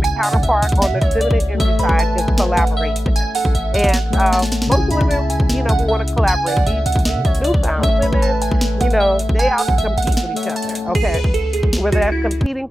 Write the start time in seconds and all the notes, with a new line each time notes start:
Already playing: C#2 C#3 C#4 E4 G#4
0.04 G#5, closed hi-hat
0.23 D5 F#5, open hi-hat
0.33 C#2, kick
0.43 C#2 E5, closed hi-hat
0.62 C#2 F#5, closed hi-hat
0.69 C#2, kick, closed hi-hat
0.75 closed hi-hat
0.82 E5, snare, closed hi-hat
0.92 C#3
1.01 C#2 C#5 E5, kick, closed hi-hat
1.11 closed hi-hat
1.21 D5, closed hi-hat
1.31 C#2, kick
1.40 closed hi-hat
1.55 A3 A4
1.60 A1 C#5 E5, kick, closed hi-hat
1.65 E5
1.79 A1 B4 B5, closed hi-hat
1.89 A1, kick
1.99 A5, closed hi-hat
2.18 G#5, closed hi-hat
2.28 A1, kick
2.38 snare, closed hi-hat
2.57 A1 F#5, kick, closed hi-hat
2.67 closed hi-hat
2.77 E5
2.96 closed hi-hat
3.06 A1, kick
3.16 G#5, closed hi-hat
3.35 A4 F#5, open hi-hat
3.45 A1, kick
3.55 A1 E5, closed hi-hat
3.74 A1 F#5, closed hi-hat
3.79 closed hi-hat
3.84 A1, kick, closed hi-hat
3.89 closed hi-hat
3.94 snare, closed hi-hat
4.11 A1 A3 A4 C#5 E5, kick, closed hi-hat
4.16 F#5, closed hi-hat
4.26 closed hi-hat
4.33 A5, snare, closed hi-hat
4.39 snare, closed hi-hat
4.46 closed hi-hat
4.52 snare, closed hi-hat
4.62 snare
4.67 C#3 C#4
4.72 C#2 E4 G#5, kick, closed hi-hat
4.77 G#4
4.91 C#2 E5 B5, closed hi-hat
5.01 C#2, kick
5.11 A5, closed hi-hat
5.30 D2 G#5, closed hi-hat
5.40 C#2, kick
5.49 snare, closed hi-hat
5.69 C#2 F#5, kick, closed hi-hat
5.79 closed hi-hat
5.88 E5
6.08 closed hi-hat
6.18 C#2, kick
6.27 G#5, closed hi-hat
6.46 D5 F#5, open hi-hat
6.57 C#2, kick
6.66 C#2 E5, closed hi-hat
6.86 C#2 F#5, closed hi-hat
6.92 C#2, kick, closed hi-hat
6.99 closed hi-hat
7.05 E5, snare, closed hi-hat
7.15 C#3
7.25 C#2 C#5 E5, kick, closed hi-hat
7.35 closed hi-hat
7.44 D5, closed hi-hat
7.54 C#2, kick
7.64 closed hi-hat
7.78 A3 A4
7.83 A1 C#5 E5, kick, closed hi-hat
7.88 E5
8.02 A1 B4 B5, closed hi-hat
8.13 A1, kick
8.22 A5, closed hi-hat
8.42 G#5, closed hi-hat
8.51 A1, kick
8.61 snare, closed hi-hat
8.81 A1 F#5, kick, closed hi-hat
8.90 closed hi-hat
9.00 E5
9.19 closed hi-hat
9.29 A1, kick
9.39 G#5, closed hi-hat
9.58 A4 F#5, open hi-hat
9.68 A1, kick
9.78 A1 E5, closed hi-hat
9.98 A1 F#5, closed hi-hat
10.02 closed hi-hat
10.07 A1, kick, closed hi-hat
10.12 closed hi-hat
10.17 snare, closed hi-hat
10.34 A3 A4 C#5 E5, closed hi-hat
10.39 F#5, closed hi-hat
10.50 closed hi-hat
10.56 A5, closed hi-hat
10.62 closed hi-hat
10.69 closed hi-hat
10.75 closed hi-hat
10.95 C#2 G#4, kick, closed hi-hat, crash
11.14 C#2 B4, closed hi-hat
11.24 C#2, kick
11.34 A4, closed hi-hat
11.53 D2 G#4, closed hi-hat
11.63 C#2, kick
11.73 snare, closed hi-hat
11.92 C#2 F#4, kick, closed hi-hat
12.02 closed hi-hat
12.12 E4
12.31 closed hi-hat
12.41 C#2, kick